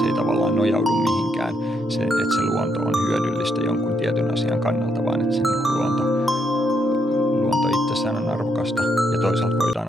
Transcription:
Already playing: ambient pad C3 A#3 D4 E4 C5, synth bell C6
0.86 synth bell A#5
1.07 synth bell C6
1.27 ambient pad A#2 A#3 D4 A4 C5
2.11 synth bell F6
2.31 synth bell E6
2.94 synth bell D6
4.61 ambient pad C3 E4
5.45 synth bell E6
5.65 synth bell D6
6.28 synth bell C6
7.53 synth bell A#5
7.73 synth bell C6
7.94 ambient pad A#2 A4
8.77 synth bell F6
8.97 synth bell E6
9.61 synth bell D6

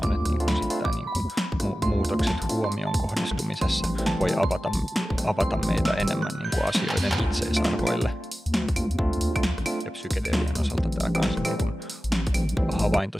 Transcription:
0.03 wobble bass D2, tine electric piano A3 C4 D4 F4, synth bell D6, kick, closed hi-hat
0.25 wobble bass D2, cross-stick, open hi-hat
0.40 tine electric piano A3 C4 D4 F4, closed hi-hat
0.48 synth bell B5, snare
0.62 wobble bass A1, closed hi-hat
0.70 tine electric piano A3 C4 D4 F4, open hi-hat
0.85 synth bell D6, kick, cross-stick
0.93 closed hi-hat
1.07 synth bell B5
1.15 wobble bass D2, open hi-hat
1.30 closed hi-hat
1.37 snare, closed hi-hat
1.52 wobble bass A1, kick
1.60 tine electric piano A3 C4 D4 F4, cross-stick, open hi-hat
1.82 wobble bass D2, tine electric piano A3 C4 D4 F4, synth bell C6, kick, closed hi-hat
2.05 wobble bass D2, cross-stick, open hi-hat
2.19 tine electric piano A3 C4 D4 F4, kick, closed hi-hat
2.27 synth bell A5, snare
2.42 wobble bass A1, closed hi-hat
2.49 tine electric piano A3 C4 D4 F4, open hi-hat
2.64 synth bell C6, cross-stick
2.72 closed hi-hat
2.87 synth bell A5
2.94 wobble bass D2, kick, open hi-hat
3.09 closed hi-hat
3.17 tine electric piano A3 C4 D4 F4, snare, closed hi-hat
3.31 wobble bass A1, cross-stick
3.39 open hi-hat
3.54 closed hi-hat
3.61 wobble bass A1, tine electric piano E3 G3 A3 C4, synth bell C6, kick, closed hi-hat
3.84 wobble bass A1, cross-stick, open hi-hat
3.98 tine electric piano E3 G3 A3 C4, closed hi-hat
4.06 synth bell A5, snare
4.21 wobble bass E1, closed hi-hat
4.28 tine electric piano E3 G3 A3 C4, open hi-hat
4.43 synth bell C6, kick, cross-stick
4.51 closed hi-hat
4.66 synth bell A5
4.73 wobble bass A1, open hi-hat
4.88 closed hi-hat
4.96 snare, closed hi-hat
5.10 wobble bass E1, kick
5.18 tine electric piano E3 G3 A3 C4, cross-stick, open hi-hat
5.40 wobble bass A1, tine electric piano E3 G3 A3 C4, synth bell C6, kick, closed hi-hat
5.63 wobble bass A1, cross-stick, open hi-hat
5.77 tine electric piano E3 G3 A3 C4, kick, closed hi-hat
5.85 synth bell E6, snare
6.00 wobble bass E1, closed hi-hat
6.07 tine electric piano E3 G3 A3 C4, open hi-hat
6.22 synth bell F#6, cross-stick
6.30 closed hi-hat, reverse cymbal
6.44 synth bell G6
6.52 kick, open hi-hat
6.67 closed hi-hat
6.75 tine electric piano E3 G3 A3 C4, snare, closed hi-hat
6.89 clap
6.97 wobble bass E2, open hi-hat
7.12 clap, closed hi-hat
7.19 wobble bass D2, tine electric piano A3 C4 D4 F4, kick
7.34 closed hi-hat
7.42 wobble bass D2, open hi-hat
7.56 tine electric piano A3 C4 D4 F4, cross-stick, closed hi-hat, claves
7.64 snare
7.79 wobble bass A1, cross-stick, closed hi-hat
7.87 tine electric piano A3 C4 D4 F4, open hi-hat, claves
8.01 kick, closed hi-hat
8.24 closed hi-hat
8.31 open hi-hat
8.46 wobble bass D2, closed hi-hat
8.54 snare
8.68 kick, closed hi-hat
8.76 wobble bass D2, tine electric piano A3 C4 D4 F4, open hi-hat, claves
8.91 closed hi-hat
8.99 wobble bass D2, tine electric piano A3 C4 D4 F4, kick
9.13 closed hi-hat
9.21 wobble bass D2, open hi-hat
9.36 tine electric piano A3 C4 D4 F4, kick, cross-stick, closed hi-hat, claves
9.43 snare
9.58 wobble bass A1, cross-stick, closed hi-hat
9.66 tine electric piano A3 C4 D4 F4, open hi-hat, claves
9.80 closed hi-hat
10.03 closed hi-hat
10.11 kick, open hi-hat
10.25 wobble bass D2, closed hi-hat, claves
10.33 tine electric piano A3 C4 D4 F4, snare
10.48 closed hi-hat
10.55 wobble bass D2, cross-stick, open hi-hat
10.70 closed hi-hat
10.78 wobble bass A1, tine electric piano E3 G3 A3 C4, kick
10.92 closed hi-hat
11.00 wobble bass A1, open hi-hat
11.15 tine electric piano E3 G3 A3 C4, cross-stick, closed hi-hat, claves
11.23 snare
11.37 wobble bass E1, cross-stick, closed hi-hat
11.45 tine electric piano E3 G3 A3 C4, open hi-hat, claves
11.60 kick, closed hi-hat
11.82 closed hi-hat
11.90 open hi-hat
12.04 wobble bass A1, closed hi-hat
12.12 snare
12.27 kick, closed hi-hat
12.34 wobble bass A1, tine electric piano E3 G3 A3 C4, open hi-hat, claves
12.49 closed hi-hat
12.57 wobble bass A1, tine electric piano E3 G3 A3 C4, kick
12.71 closed hi-hat
12.79 wobble bass A1, open hi-hat
12.94 tine electric piano E3 G3 A3 C4, kick, cross-stick, closed hi-hat, claves

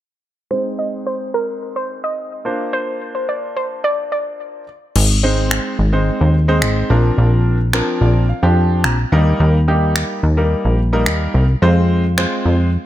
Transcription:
0.51 grand piano G#3 C4 D#4 C5, synth pluck C5
0.79 synth pluck D#5
1.07 synth pluck C5
1.34 synth pluck A#4
1.76 synth pluck C5
2.04 synth pluck D#5
2.45 grand piano A#3 D4 F4 C5
2.73 synth pluck C5
3.15 synth pluck C5
3.29 synth pluck D5
3.56 synth pluck C5
3.84 synth pluck D5
4.12 synth pluck D5
4.96 analog synth bass G#1, crash
5.23 grand piano G#3 C4 D#4 C5
5.51 finger snap
5.79 analog synth bass G#1
5.93 grand piano G#3 C4 D#4 C5
6.21 analog synth bass D#2
6.48 grand piano G#3 C4 D#4 C5
6.62 analog synth bass G#1, finger snap
6.90 analog synth bass A#1, grand piano F3 C4 D4 A#4
7.18 analog synth bass A#1
7.73 grand piano F3 C4 D4 A#4, finger snap
8.01 analog synth bass A#1, grand piano D5
8.29 grand piano F5
8.43 analog synth bass F2, grand piano F3 C4 D4 G4
8.84 analog synth bass A#1, grand piano A#5, finger snap
9.12 analog synth bass D#2, grand piano G3 A#3 D#4 A#4
9.40 analog synth bass D#2
9.68 grand piano G3 A#3 D#4 G4
9.96 finger snap
10.23 analog synth bass D#2
10.37 grand piano G3 A#3 D#4 A#4
10.65 analog synth bass A#1
10.93 grand piano G3 A#3 D#4 A#4
11.06 analog synth bass D#2, finger snap
11.34 analog synth bass C2
11.62 analog synth bass F2, grand piano G#3 C4 F4 C5
12.18 grand piano G#3 C4 F4 C5, finger snap
12.46 analog synth bass F2

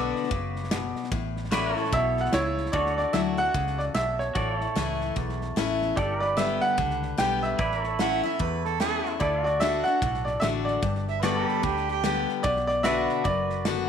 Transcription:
Already playing: fingered electric bass B1, steel-string acoustic guitar B2 D3 B3 D4 F#4, pedal steel guitar F#4 B4 D5, upright piano D6
0.16 snare
0.23 snare
0.31 fingered electric bass F#1, steel-string acoustic guitar C#3, kick, snare
0.56 snare
0.64 snare
0.71 steel-string acoustic guitar B2, snare, hi-hat pedal
0.96 snare
1.04 snare
1.11 fingered electric bass A1, steel-string acoustic guitar A2, kick, snare
1.37 snare
1.45 snare
1.51 steel-string acoustic guitar E3 A3 C#4 E4, pedal steel guitar F#4 B4 D5, snare, hi-hat pedal
1.74 pedal steel guitar E4 A4 C#5, snare
1.84 snare
1.92 fingered electric bass B1, steel-string acoustic guitar B2, upright piano E5, kick, snare
2.17 upright piano F#5, snare
2.25 snare
2.33 fingered electric bass C#2, steel-string acoustic guitar C#3, upright piano E4 C#5, snare, hi-hat pedal
2.58 snare
2.66 snare
2.72 fingered electric bass D2, steel-string acoustic guitar D3, pedal steel guitar F#4 A4 C#5, upright piano D5, kick, snare
2.86 snare
2.96 pedal steel guitar D5, upright piano D5, snare
3.13 fingered electric bass D2, steel-string acoustic guitar F#3 A3 E4 F#4, upright piano E5, snare, hi-hat pedal
3.37 steel-string acoustic guitar E4 F#4, upright piano F#5, snare
3.54 fingered electric bass C#2, steel-string acoustic guitar C#3, kick, snare
3.67 snare
3.78 upright piano D5, snare
3.94 fingered electric bass B1, steel-string acoustic guitar B2, upright piano E5, snare, hi-hat pedal
4.19 upright piano C#5, snare
4.35 fingered electric bass A1, steel-string acoustic guitar A2, pedal steel guitar F#4 A4 D5, kick, snare
4.57 pedal steel guitar E4 C#5, snare
4.75 fingered electric bass C#2, steel-string acoustic guitar E3 A3 C#4 E4, snare, hi-hat pedal
5.01 snare
5.16 fingered electric bass B1, steel-string acoustic guitar E2, kick, snare
5.29 snare
5.41 snare
5.56 fingered electric bass A1, steel-string acoustic guitar E3 A3 C#4 E4, snare, hi-hat pedal
5.82 snare
5.96 fingered electric bass G1, steel-string acoustic guitar G2, pedal steel guitar G4 A4 D5, upright piano D5, kick, snare
6.20 pedal steel guitar B4, upright piano D5, snare
6.37 steel-string acoustic guitar D3 G3 B3 G4, upright piano E5, snare, hi-hat pedal
6.61 upright piano F#5, snare
6.78 fingered electric bass C#2, steel-string acoustic guitar D3, kick, snare
6.90 snare
7.02 snare
7.18 fingered electric bass B1, steel-string acoustic guitar D3 G3 B3 G4, upright piano G5, snare, hi-hat pedal
7.43 upright piano E5, snare
7.59 fingered electric bass A1, steel-string acoustic guitar A2, pedal steel guitar E4 B4 D5, kick, snare
7.71 snare
7.81 pedal steel guitar C#5, snare
7.85 pedal steel guitar A4
7.99 steel-string acoustic guitar E3 A3 C#4 E4, harmonica F#5, snare, hi-hat pedal
8.23 steel-string acoustic guitar C#4 E4, harmonica E5, snare
8.39 steel-string acoustic guitar E2, fingered electric bass E2, harmonica B4, kick, snare
8.65 harmonica A4, snare
8.80 steel-string acoustic guitar E3 A3 C#4 E4, harmonica A4, snare, hi-hat pedal
9.05 snare
9.20 fingered electric bass D2, steel-string acoustic guitar D3, pedal steel guitar E4 A4 D5, upright piano D5, kick, snare
9.44 pedal steel guitar F#4, upright piano D5, snare
9.60 steel-string acoustic guitar D3 A3 D4 F#4, upright piano E5, snare, hi-hat pedal
9.84 steel-string acoustic guitar D4 F#4, upright piano F#5, snare
10.02 fingered electric bass B1, steel-string acoustic guitar A2, kick, snare
10.14 snare
10.25 upright piano D5, snare
10.40 fingered electric bass A1, steel-string acoustic guitar D3 A3 D4 F#4, upright piano E5, snare, hi-hat pedal
10.65 upright piano D5, snare
10.82 fingered electric bass G1, steel-string acoustic guitar G2, kick, snare
10.95 snare
11.08 harmonica E5, snare
11.22 steel-string acoustic guitar D3 G3 B3 G4, pedal steel guitar F#4 A4 D5, harmonica B4, snare, hi-hat pedal
11.36 harmonica A4
11.43 pedal steel guitar G4
11.48 pedal steel guitar B4, snare
11.63 fingered electric bass D2, steel-string acoustic guitar D3, harmonica G4, kick, snare
11.77 snare
11.88 harmonica G4, snare
12.04 steel-string acoustic guitar D3 G3 B3 G4, snare, hi-hat pedal
12.29 snare
12.43 fingered electric bass B1, steel-string acoustic guitar B2, upright piano D5, kick, snare
12.56 snare
12.67 upright piano D5, snare
12.83 steel-string acoustic guitar D3 B3 D4 F#4, pedal steel guitar F#4 B4 D5, upright piano E5, snare, hi-hat pedal
13.09 snare
13.24 fingered electric bass F#1, steel-string acoustic guitar F#2, upright piano D5, kick, snare
13.50 snare
13.65 steel-string acoustic guitar D3 B3 D4 F#4, snare, hi-hat pedal

